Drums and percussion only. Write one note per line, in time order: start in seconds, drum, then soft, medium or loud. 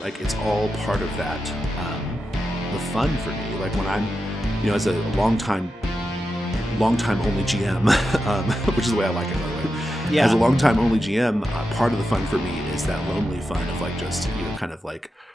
0.09 snare soft
0.25 kick loud
0.25 crash medium
0.94 kick loud
0.94 snare loud
0.94 crash medium
1.64 kick loud
1.64 crash medium
2.33 kick loud
2.33 crash medium
3.03 kick loud
3.03 crash medium
3.73 kick loud
3.73 snare loud
3.73 crash medium
4.44 kick loud
4.44 crash medium
5.14 kick loud
5.14 crash medium
5.83 kick loud
5.83 crash medium
6.53 kick loud
6.53 snare loud
6.53 crash medium
7.24 kick loud
7.24 crash medium
7.94 kick loud
7.94 crash medium
8.64 kick loud
8.64 crash medium
9.34 kick loud
9.34 snare loud
9.34 crash medium
10.04 high tom medium
10.22 mid tom medium
10.40 mid tom loud
10.57 floor tom medium
10.75 kick loud
10.75 crash medium
11.45 kick loud
11.45 crash medium
12.15 kick loud
12.15 snare loud
12.15 crash medium
12.85 kick loud
12.85 crash medium
13.55 kick loud
13.55 crash medium
14.10 snare soft
14.25 kick loud
14.25 crash medium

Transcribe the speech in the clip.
Like it's all part of that. Um, the fun for me, like when I'm, you know, as a long time long time only GM, um, which is the way I like it, by the way. Yeah. As a long time only GM, uh, part of the fun for me is that lonely fun of like just, you know, kind of like